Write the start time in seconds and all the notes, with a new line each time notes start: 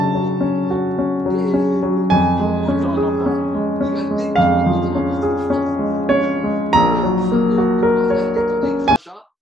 Already playing: C#3 F#3 C#4 F#4 A4 A5
0.14 F#3
0.41 C#4
0.71 F#4
0.98 C#4
1.26 F#3
1.54 C#4
1.83 F#3
2.10 F2 G#5
2.39 G#3
2.68 C#4
2.97 G#4
3.26 C#4
3.55 G#3
3.81 C#4
4.11 G#3
4.36 F2 F5
4.66 F3
4.95 C#4
5.23 G#4
5.50 C#4
5.79 G#3
6.09 C#4 C#5
6.44 G#3
6.73 A#1 A#5
7.03 F#3
7.32 A#3
7.58 F#4
7.83 A#4
8.10 C#5
8.36 A#4
8.63 C#4
8.88 D#2 G#5